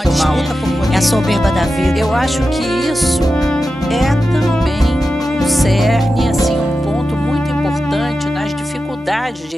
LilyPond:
<<
  \new Staff \with { instrumentName = "Grand piano" } { \time 4/4 \key d \minor \tempo 4 = 151 << { r1 | r1 | r1 | r2 r8 f''8 g''8 a''8 |
r1 | r1 | } \\ { r1 | r1 | <d' c'' e''>1~ | <d' c'' e''>1 |
<d' c'' e''>1~ | <d' c'' e''>1 | } >> }
  \new Staff \with { instrumentName = "Viola" } { \time 4/4 \key d \minor d'4 c'4 d'4 e'4 | des'4 c'4 ees'8 f'4 r8 | d'4 c'4 d'8 f'8 e'8 d'8~ | d'2.~ d'8 r8 |
d'1~ | d'1 | }
  \new Staff \with { instrumentName = "Nylon-string guitar" } { \time 4/4 \key d \minor << { <f c' e'>4 r8 <f c' e'>4. <f c' e'>4 | <des' g' c''>4. <des' g' c''>4 <des' g' c''>4 <f c' e'>8~ | <f c' e'>4. <f c' e'>4. <f c' e'>8 r8 | <f c' e'>4 r8 <f c' e'>4 <f c' e'>4 <f c' e'>8~ |
<f c' e'>4 r2. | r1 | } \\ { d2 a,2 | ees2 bes,2 | d2 a,2 | d2 a,2 |
<d f c' e'>1~ | <d f c' e'>1 | } >> }
  \new Staff \with { instrumentName = "Upright bass" } { \clef bass \time 4/4 \key d \minor d,8 d,4. a,,4. d,8 | ees,8 ees,4. bes,,4. ees,8 | d,8 d,4. a,,4. d,8 | d,8 d,4. a,,4. d,8 |
d,1~ | d,1 | }
  \new DrumStaff \with { instrumentName = "Drums" } \drummode { \time 4/4 <bd ss sn>8 sn8 sn8 <bd sn>8 <bd ss sn>8 sn8 sn8 <bd sn>8 | <bd ss sn>8 sn8 <ss sn>8 <bd sn>8 <bd sn>8 <ss sn>8 sn8 <bd sn>8 | <bd ss sn>8 sn8 sn8 <bd sn>8 <bd ss sn>8 sn8 sn8 <bd sn>8 | <bd ss sn>8 sn8 <ss sn>8 <bd sn>8 <bd sn>8 <ss sn>8 sn8 <bd sn>8 |
<cymc bd sn>4 r4 r4 r4 | r4 r4 r4 r4 | }
>>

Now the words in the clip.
e do mal. É a soberba da vida. Eu né? acho que isso é também um cerne, assim, um ponto muito importante nas dificuldades de